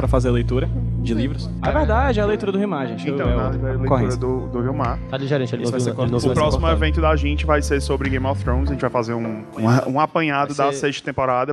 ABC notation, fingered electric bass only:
X:1
M:4/4
L:1/8
Q:"Swing 16ths" 1/4=75
K:Bblyd
V:1 name="Fingered electric bass" clef=bass
B,,,4 D,, B,,, z2 | B,,,4 z3 F,,, | D,,4 G,, D,, z2 |]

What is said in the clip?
pra fazer leitura de livros. É verdade, é a leitura do Rimar, gente. Então, Eu- eu- na leitura do, do Rio Mar. Tá ligeiramente, ele vai ser ele viu O próximo vai evento da gente vai ser sobre Game of Thrones. A gente vai fazer um, um, um apanhado Vai da sexta temporada.